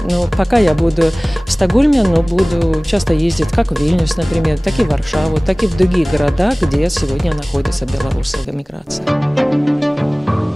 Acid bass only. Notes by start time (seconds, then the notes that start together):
0.22 F2
0.32 F3
0.55 F2
0.67 G#2
0.78 F2
1.13 F2
1.24 F3
1.47 F2
1.59 G#2
1.70 F2
2.05 F2
2.16 F3
2.39 F2
2.51 G#2
2.61 F2
2.96 F2
3.07 F3
3.30 F2
3.42 G#2
3.53 F2
3.88 F2
3.99 F3
4.22 F2
4.34 G#2
4.45 F2
4.68 C3
4.80 A#2
4.90 F1
5.13 F2
5.25 G#2
5.36 F2
5.71 F2
5.82 F3
6.05 F2
6.17 G#2
6.28 F2
6.63 F2
6.74 F3
6.97 F2
7.09 G#2
7.20 F2
7.54 F2
7.65 F3
7.88 F2
8.00 G#2
8.11 F2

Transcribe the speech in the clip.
Но пока я буду в Стокгольме, но буду часто ездить как в Вильнюс, например, так и в Варшаву, так и в другие города, где сегодня находятся белорусы в эмиграции.